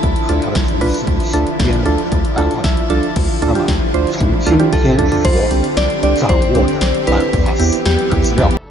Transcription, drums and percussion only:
0.03 kick, closed hi-hat
0.16 closed hi-hat
0.29 closed hi-hat
0.42 closed hi-hat
0.55 kick, snare, closed hi-hat
0.68 closed hi-hat
0.81 open hi-hat
0.94 closed hi-hat
1.07 kick, closed hi-hat
1.20 closed hi-hat
1.33 closed hi-hat
1.47 closed hi-hat
1.59 kick, snare, closed hi-hat
1.73 closed hi-hat
1.86 closed hi-hat
1.98 closed hi-hat
2.12 kick, closed hi-hat
2.25 closed hi-hat
2.38 closed hi-hat
2.51 closed hi-hat
2.64 kick, snare, closed hi-hat
2.77 closed hi-hat
2.90 closed hi-hat
3.03 closed hi-hat
3.16 kick, closed hi-hat, crash
3.42 closed hi-hat
3.55 closed hi-hat
3.68 kick, snare, closed hi-hat
3.94 closed hi-hat
4.07 closed hi-hat
4.20 kick, closed hi-hat, high tom
4.33 high tom
4.47 closed hi-hat, mid tom
4.60 closed hi-hat, mid tom
4.73 kick, closed hi-hat
4.86 mid tom
4.99 closed hi-hat, floor tom
5.12 closed hi-hat, floor tom
5.25 kick, closed hi-hat, crash
5.38 closed hi-hat
5.51 closed hi-hat
5.64 closed hi-hat
5.77 snare, closed hi-hat
5.90 closed hi-hat
6.03 closed hi-hat
6.16 closed hi-hat
6.29 kick, closed hi-hat
6.42 closed hi-hat
6.55 closed hi-hat
6.68 closed hi-hat
6.81 snare, closed hi-hat
6.95 closed hi-hat
7.07 closed hi-hat
7.20 closed hi-hat
7.33 kick, closed hi-hat
7.46 closed hi-hat
7.60 closed hi-hat
7.73 closed hi-hat
7.85 snare, closed hi-hat
7.99 closed hi-hat
8.12 kick, closed hi-hat
8.24 closed hi-hat
8.38 kick, closed hi-hat
8.51 closed hi-hat

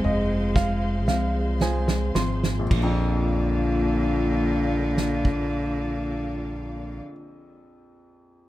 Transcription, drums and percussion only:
0.04 floor tom
0.56 kick, snare
1.08 snare
1.61 snare
1.88 snare
2.15 snare
2.43 snare
2.71 kick, crash
4.97 snare
5.25 kick

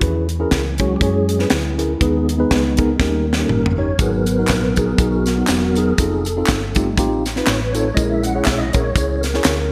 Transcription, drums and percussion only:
0.01 kick, closed hi-hat
0.29 closed hi-hat
0.51 kick, snare, closed hi-hat
0.78 kick, closed hi-hat
1.01 kick, closed hi-hat
1.29 closed hi-hat
1.39 snare
1.50 snare, closed hi-hat
1.79 closed hi-hat
2.01 kick, closed hi-hat
2.29 closed hi-hat
2.51 kick, snare, closed hi-hat
2.77 kick, closed hi-hat
3.00 kick, snare
3.33 snare
3.49 mid tom
3.66 floor tom
3.99 kick, closed hi-hat, tambourine
4.26 closed hi-hat, tambourine
4.47 kick, snare, clap, closed hi-hat, tambourine
4.76 kick, closed hi-hat, tambourine
4.98 kick, closed hi-hat, tambourine
5.26 snare, closed hi-hat, tambourine
5.47 snare, clap, closed hi-hat, tambourine
5.75 closed hi-hat, tambourine
5.98 kick, closed hi-hat, tambourine
6.25 closed hi-hat, tambourine
6.47 kick, snare, clap, closed hi-hat, tambourine
6.75 kick, closed hi-hat, tambourine
6.98 kick, closed hi-hat, tambourine
7.25 snare, closed hi-hat, tambourine
7.36 snare
7.46 snare, clap, closed hi-hat, tambourine
7.75 closed hi-hat, tambourine
7.97 kick, closed hi-hat, tambourine
8.23 closed hi-hat, tambourine
8.45 kick, snare, clap, closed hi-hat, tambourine
8.73 kick, closed hi-hat, tambourine
8.96 kick, closed hi-hat, tambourine
9.23 snare, closed hi-hat, tambourine
9.34 snare
9.44 snare, clap, closed hi-hat, tambourine

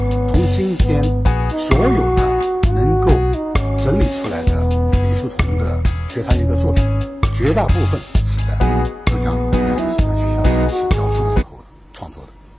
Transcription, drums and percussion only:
0.11 closed hi-hat
0.34 kick, open hi-hat
0.80 kick, closed hi-hat
1.03 closed hi-hat
1.26 kick, closed hi-hat
1.49 closed hi-hat
1.71 kick, cross-stick, closed hi-hat
2.17 kick, closed hi-hat
2.42 closed hi-hat
2.63 kick, closed hi-hat
3.09 kick, closed hi-hat
3.33 closed hi-hat
3.55 kick, cross-stick, closed hi-hat
3.78 closed hi-hat
4.01 kick, open hi-hat
4.24 cross-stick
4.47 kick, closed hi-hat
4.71 closed hi-hat
4.93 kick, closed hi-hat
5.17 closed hi-hat
5.39 kick, cross-stick, closed hi-hat
5.85 kick, closed hi-hat
6.10 closed hi-hat
6.30 kick, closed hi-hat
6.77 kick, closed hi-hat
7.01 closed hi-hat
7.23 kick, cross-stick, closed hi-hat
7.46 cross-stick, closed hi-hat
7.69 kick, open hi-hat
8.15 kick, closed hi-hat
8.39 closed hi-hat
8.61 kick, closed hi-hat
8.85 closed hi-hat
9.07 kick, cross-stick, closed hi-hat
9.53 kick, closed hi-hat
9.78 closed hi-hat
9.98 kick, closed hi-hat
10.45 kick, closed hi-hat
10.69 closed hi-hat
10.91 kick, cross-stick, closed hi-hat
11.15 closed hi-hat
11.37 kick, open hi-hat

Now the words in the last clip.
从今天所有的能够整理出来的李叔同的学堂乐歌作品，绝大部分是在浙江两级师范学校时期教书的时候创作的。